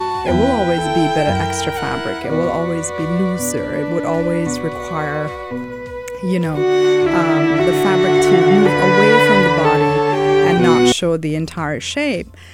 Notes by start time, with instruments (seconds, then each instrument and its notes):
Already playing: cello G2, violin F#4 A5, viola F#4
0.27 cello E2, violin E4 G5, viola B4
0.78 violin E4, viola A4
1.26 cello F#2, violin E4, viola A#4
1.77 violin E4 F#5
2.29 cello B2, violin F#4 D5, viola B4
2.87 violin F#4
3.39 cello B2, violin D4
4.46 cello B2, violin F#4
5.51 cello B2, violin B4
6.54 cello D3, viola F#4, violin D5 F#5
7.06 viola E4, violin E5
7.57 viola F#4, violin E5 F#5
8.63 viola B4, violin D5 B5
9.61 viola A4, violin C#5 A5
10.12 viola G4, violin G5
10.58 cello B2, viola F#4, violin B4
10.62 violin F#5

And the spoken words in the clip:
it will always be a bit of extra fabric. It will always be looser. It would always require you know, um, the fabric to move away from the body and not show the entire shape.